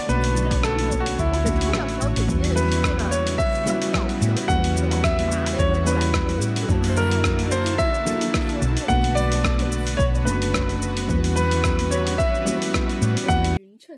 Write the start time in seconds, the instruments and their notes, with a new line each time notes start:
Already playing: analog synth pad D3 B3 F#4 C#5 A5
0.07 fingered electric bass B1, tine electric piano A3 C#4 D4 F#4, grand piano B4, high conga, shaker
0.11 tine electric piano B4
0.24 open hi-hat, shaker
0.35 low conga, shaker
0.51 kick, open hi-hat, shaker
0.63 grand piano A4, cross-stick, shaker
0.78 open hi-hat, high conga, shaker
0.91 kick, shaker
1.00 grand piano F#4
1.06 open hi-hat, shaker
1.18 fingered electric bass D2, analog synth pad E4 F#4, grand piano E4, kick, shaker
1.34 open hi-hat, shaker
1.44 tine electric piano A3 C#4 D4 E4, kick, high conga, shaker
1.48 tine electric piano F#4
1.61 open hi-hat, shaker
1.73 fingered electric bass A1, cross-stick, shaker
1.89 open hi-hat, shaker
2.01 fingered electric bass A1, shaker
2.16 fingered electric bass A1, open hi-hat, shaker
2.28 fingered electric bass E2, analog synth pad C#3 G3 B3 E4 F#4, tine electric piano G3 C#4 E4 F#4, kick, high conga, shaker
2.32 tine electric piano B4
2.44 open hi-hat, shaker
2.56 grand piano B4, low conga, shaker
2.72 open hi-hat, shaker
2.83 kick, cross-stick, shaker
2.99 open hi-hat, high conga, shaker
3.11 grand piano C#5, shaker
3.26 open hi-hat, high bongo, shaker
3.38 grand piano E5, kick, shaker
3.55 shaker
3.64 tine electric piano G3 C#4 E4 F#4, high conga, low conga, shaker
3.68 tine electric piano B4
3.82 open hi-hat, shaker
3.94 kick, cross-stick, shaker
4.09 open hi-hat, shaker
4.21 fingered electric bass A2, shaker
4.37 open hi-hat, shaker
4.47 fingered electric bass E2, tine electric piano G3 C#4 E4 F#4, grand piano F#5, kick, high conga, shaker
4.52 tine electric piano B4
4.64 open hi-hat, shaker
4.76 low conga, shaker
4.91 open hi-hat, shaker
5.04 grand piano E5, kick, cross-stick, shaker
5.19 open hi-hat, high conga, shaker
5.32 shaker
5.46 open hi-hat, shaker
5.59 fingered electric bass E2, grand piano C#5, kick, shaker
5.74 shaker
5.84 tine electric piano G3 C#4 E4 F#4, grand piano B4, high conga, shaker
5.89 tine electric piano B4
6.01 open hi-hat, shaker
6.14 kick, cross-stick, shaker
6.29 open hi-hat, high bongo, shaker
6.41 fingered electric bass A2, shaker
6.56 open hi-hat, high bongo, shaker
6.67 fingered electric bass F#2, analog synth pad D3 A#3 A5, tine electric piano A#3 D4 E4 F#4, kick, high conga, shaker
6.71 tine electric piano A5
6.84 open hi-hat, shaker
6.89 grand piano C5
6.96 grand piano A#4, low conga, shaker
7.11 open hi-hat, shaker
7.24 kick, cross-stick, shaker
7.39 open hi-hat, high conga, shaker
7.51 grand piano C5, shaker
7.66 open hi-hat, high bongo, shaker
7.78 grand piano E5, kick, shaker
7.94 shaker
8.05 tine electric piano A#3 D4 E4 F#4 A4, high conga, low conga, shaker
8.21 open hi-hat, shaker
8.34 kick, cross-stick, shaker
8.49 open hi-hat, shaker
8.61 fingered electric bass B1, analog synth pad B3 F#4 B4, shaker
8.77 open hi-hat, shaker
8.87 fingered electric bass B1, tine electric piano A3 B3 D4 F#4, grand piano F#5, kick, high conga, shaker
8.91 tine electric piano B4
9.04 open hi-hat, shaker
9.15 grand piano D5, low conga, shaker
9.32 open hi-hat, shaker
9.44 kick, cross-stick, shaker
9.59 open hi-hat, high conga, shaker
9.72 shaker
9.87 open hi-hat, shaker
9.97 fingered electric bass B1, grand piano C#5, kick, shaker
10.15 shaker
10.24 fingered electric bass F#1, tine electric piano A3 C#4 D4 F#4, grand piano B4, high conga, shaker
10.29 tine electric piano B4
10.42 open hi-hat, shaker
10.54 kick, cross-stick, shaker
10.69 open hi-hat, high bongo, shaker
10.82 shaker
10.96 open hi-hat, high bongo, shaker
11.06 fingered electric bass E2, analog synth pad E3 G3, tine electric piano G3 C#4 E4 F#4, kick, high conga, shaker
11.11 tine electric piano B4
11.24 open hi-hat, shaker
11.36 grand piano B4, low conga, shaker
11.51 open hi-hat, shaker
11.64 kick, cross-stick, shaker
11.79 open hi-hat, high conga, shaker
11.91 grand piano C#5, shaker
12.07 open hi-hat, high bongo, shaker
12.18 grand piano E5, kick, shaker
12.35 shaker
12.44 tine electric piano G3 C#4 E4 F#4, high conga, low conga, shaker
12.48 tine electric piano B4
12.62 open hi-hat, shaker
12.74 kick, cross-stick, shaker
12.89 open hi-hat, shaker
13.01 fingered electric bass A2, shaker
13.17 open hi-hat, shaker
13.26 fingered electric bass E2, tine electric piano G3 C#4 E4 F#4, grand piano F#5, kick, high conga, shaker
13.31 tine electric piano B4
13.44 open hi-hat, shaker